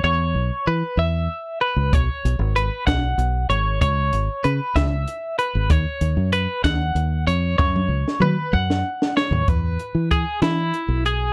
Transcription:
<<
  \new Staff \with { instrumentName = "Clean electric guitar" } { \time 6/8 \key e \major \tempo 4. = 64 cis''4 b'8 e''4 b'8 | cis''4 b'8 fis''4 cis''8 | cis''4 b'8 e''4 b'8 | cis''4 b'8 fis''4 cis''8 |
cis''4 b'8 fis''4 cis''8 | b'4 gis'8 e'4 gis'8 | }
  \new Staff \with { instrumentName = "Fingered electric bass" } { \clef bass \time 6/8 \key e \major e,8 b,,16 r16 e16 r16 e,8 r8. cis,16 | b,,16 r16 b,,16 gis,,8 r16 b,,8 b,,8 gis,,8 | cis,8 gis,,16 r16 cis16 r16 cis,8 r8. gis,,16 | dis,16 r16 dis,16 fis,8 r16 dis,8 dis,8 eis,8 |
fis,8 cis,16 r16 fis16 r16 fis,8 r8. dis,16 | e,8 r16 e8 r16 e8 r16 b,,8. | }
  \new DrumStaff \with { instrumentName = "Drums" } \drummode { \time 6/8 r4. r4. | <hh bd>8 hh8 hh8 <hh bd sn>8 hh8 hh8 | <hh bd>8 hh8 hh8 <hh bd sn>8 hh8 hh8 | <hh bd>8 hh8 hh8 <hh bd sn>8 hh8 hh8 |
<bd tommh>16 tommh8 sn16 toml8 bd16 sn8 sn16 sn16 tomfh16 | <hh bd>8 hh8 <hh bd>8 <hh sn>8 hh8 hh8 | }
>>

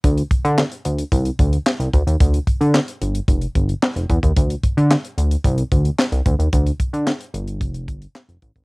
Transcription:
<<
  \new Staff \with { instrumentName = "Analog synth bass" } { \clef bass \time 4/4 \key c \mixolydian \tempo 4 = 111 d,8 r16 d8 r16 d,8 c,8 d,8 r16 c,16 d,16 ees,16 | d,8 r16 d8 r16 g,,8 f,,8 g,,8 r16 f,,16 e,16 ees,16 | d,8 r16 d8 r16 d,8 c,8 d,8 r16 c,16 d,16 ees,16 | d,8 r16 d8 r16 g,,8 f,,8 g,,8 r16 f,,16 a,,16 gis,,16 | }
  \new DrumStaff \with { instrumentName = "Drums" } \drummode { \time 4/4 <hh bd>16 hh16 <hh bd>16 hh16 <hc sn>16 hh16 hh16 hh16 <hh bd>16 hh16 <hh bd>16 hh16 <hc sn>16 hh16 <hh bd>16 hh16 | <hh bd>16 hh16 <hh bd>16 hh16 <hc sn>16 hh16 hh16 hh16 <hh bd>16 hh16 <hh bd>16 hh16 <hc sn>16 hh16 <hh bd>16 <hh bd>16 | <hh bd>16 hh16 <hh bd>16 hh16 <hc sn>16 hh16 hh16 hh16 <hh bd>16 hh16 <hh bd>16 hh16 <hc sn>16 hh16 <hh bd>16 hh16 | <hh bd>16 hh16 <hh bd>16 hh16 <hc sn>16 hh16 hh16 hh16 <hh bd>16 hh16 <hh bd>16 hh16 <hc sn>16 hh16 <hh bd>16 <hh bd>16 | }
>>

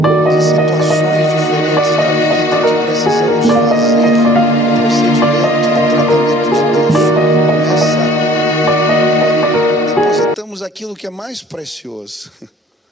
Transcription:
<<
  \new Staff \with { instrumentName = "Upright piano" } { \time 4/4 \key ees \minor \tempo 4 = 139 d''8 ees''8. ees''8 d''16 ees''2 | d''8 ees''8. ees''8 d''16 bes'4 aes'8 bes'8 | d''8 ees''8. ees''8 d''16 f''2 | d''8 ees''8. ees''8 d''16 bes'4 aes'8 bes'8 |
d''8 ees''8. ees''8 d''16 ees''2 | d''8 ees''8. ees''8 d''16 bes'4 aes'8 bes'8 | }
  \new Staff \with { instrumentName = "Felt piano" } { \time 4/4 \key ees \minor <ees ees' ges' bes'>1~ | <ees ees' ges' bes'>1 | <bes bes' f''>1~ | <bes bes' f''>1 |
<ees ees' ges' bes'>1~ | <ees ees' ges' bes'>1 | }
  \new Staff \with { instrumentName = "String section" } { \time 4/4 \key ees \minor << { <ees ges'>1~ | <ees ges'>1 | <d f'>1~ | <d f'>1 |
<ees ges'>1~ | <ees ges'>1 | } \\ { bes1~ | bes1~ | bes1~ | bes1~ |
bes1~ | bes1 | } >> }
>>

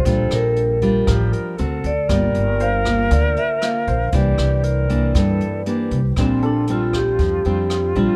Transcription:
<<
  \new Staff \with { instrumentName = "Grand piano" } { \time 4/4 \key c \mixolydian \tempo 4 = 118 c''8 r4. bes'4. r8 | r4 c''2~ c''8 c''8~ | c''8 r2. r8 | \key bes \lydian r8 a'2~ a'8 r4 | }
  \new Staff \with { instrumentName = "Vibraphone" } { \time 4/4 \key c \mixolydian c''8 bes'4. r4. d''8~ | d''4 f''4 d''8 e''8 f''4 | d''2. r4 | \key bes \lydian c'8 d'8 f'8 g'2 f'8 | }
  \new Staff \with { instrumentName = "Flute" } { \time 4/4 \key c \mixolydian a'4. r8 g'8 bes'8 a'4 | bes'1 | g'4 bes'4 a'4 g'4 | \key bes \lydian f'1 | }
  \new Staff \with { instrumentName = "Nylon-string guitar" } { \time 4/4 \key c \mixolydian << { <g d' f'>4. <g d' f'>4. <c' fis'>8 r8 | <bes f'>4. <bes f'>4. <bes f'>8 r8 | <e bes d'>4. <e bes d'>4. <e bes d'>8 r8 | \key bes \lydian <g c' d'>4 <g c' d'>4. <g c' d'>4 <g c' d'>8 | } \\ { bes,2 f4 r4 | g2 d2 | c2 g,2 | bes,2 f2 | } >> }
  \new Staff \with { instrumentName = "Upright bass" } { \clef bass \time 4/4 \key c \mixolydian bes,,8 bes,,4. a,,8 r8 d,8 d,8 | g,,8 g,,4. d,8 r4 bes,,8 | c,8 c,4. g,8 r4 c,8 | \key bes \lydian bes,,2 f,8 f,4 bes,,16 r16 | }
  \new DrumStaff \with { instrumentName = "Drums" } \drummode { \time 4/4 <hh bd>8 <hh ss>8 hh8 <hh bd>8 <hh bd ss>8 hh8 hh8 <hh bd>8 | <hh bd ss>8 hh8 hh8 <hh bd ss>8 <hh bd>8 hh8 <hh ss>8 <hh bd>8 | <hh bd>8 <hh ss>8 hh8 <hh bd>8 <hh bd ss>8 hh8 hh8 <hh bd>8 | <hh bd ss>8 hh8 hh8 <hh bd ss>8 <hh bd>8 hh8 <hh ss>8 <hh bd>8 | }
>>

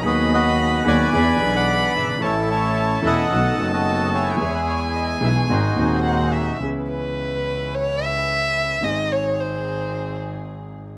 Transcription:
<<
  \new Staff \with { instrumentName = "Violin" } { \time 4/4 \key e \major \tempo 4 = 110 b''2 b''2 | a''2 a''4.~ a''16. g''32 | gis''2. fis''8 e''8 | \key gis \phrygian r8 b'4. cis''8 e''4. |
dis''8 cis''8 bis'4. r4. | }
  \new Staff \with { instrumentName = "Bandoneon" } { \time 4/4 \key e \major << { dis''8 dis''4 gis''4~ gis''16 fis''8. e''8 | cis''8 cis''4 fis''4~ fis''16 dis''8. cis''8~ | cis''16 b'16 cis''8 dis''8 e''16 cis''16 bis'4. r8 | \key gis \phrygian r1 |
r1 | } \\ { <fis' b'>8 <fis' b'>4 <b' d''>4~ <b' d''>16 <b' d''>4~ <b' d''>16 | <e' a'>8 <e' a'>4 <a' dis''>4~ <a' dis''>16 <fis' a'>8. <e' gis'>8~ | <e' gis'>4. r8 <dis' fis'>2 | r1 |
r1 | } >> }
  \new Staff \with { instrumentName = "String section" } { \time 4/4 \key e \major <b fis' gis'>4. <b fis' gis'>8 <d' e' gis'>8 <d' e' gis'>4. | <cis' e' a'>4. <cis' e' a'>8 <b dis' a'>8 <b dis' a'>4. | <b e' gis'>4. <b e' gis'>8 <bis fis' gis'>8 <bis fis' gis'>4. | \key gis \phrygian <cis' e' b'>1 |
<bis dis' gis'>1 | }
  \new Staff \with { instrumentName = "Grand piano" } { \clef bass \time 4/4 \key e \major << { <dis, dis fis b dis' gis'>4. <dis, dis fis b dis' gis'>8 <e, e b d' gis'>8 <b,, b, e b d' gis'>4. | <a,, a, e a cis' a'>4. <e,, e, e a cis' a'>8 <b,, b, dis a b fis'>8 <fis,, fis, dis a b fis'>4. | <e, e gis b gis'>4. <b,, b, e gis b gis'>8 <gis,, gis, dis gis bis fis'>8 <dis,, dis, dis gis bis fis'>4. | \key gis \phrygian <cis, cis e b cis' gis'>1 |
<gis,, gis, dis gis bis gis'>1 | } \\ { r2. r8 r32 fis,,32 g,,32 gis,,32 | r1 | r1 | r1 |
r1 | } >> }
  \new Staff \with { instrumentName = "Double bass" } { \clef bass \time 4/4 \key e \major dis,4. dis,8 e,8 b,,4 g,,8 | a,,4. e,,8 b,,8 fis,,4. | e,4. b,,8 gis,,8 dis,4. | \key gis \phrygian cis,1 |
gis,,1 | }
>>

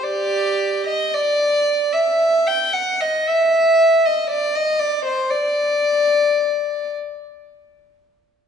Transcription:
\new Staff \with { instrumentName = "Violin" } { \time 4/4 \key d \phrygian \tempo 4 = 56 <g' d''>8. ees''16 d''8. e''8 g''16 fis''16 ees''16 e''8. ees''16 | d''16 ees''16 d''16 c''16 d''4. r4. | }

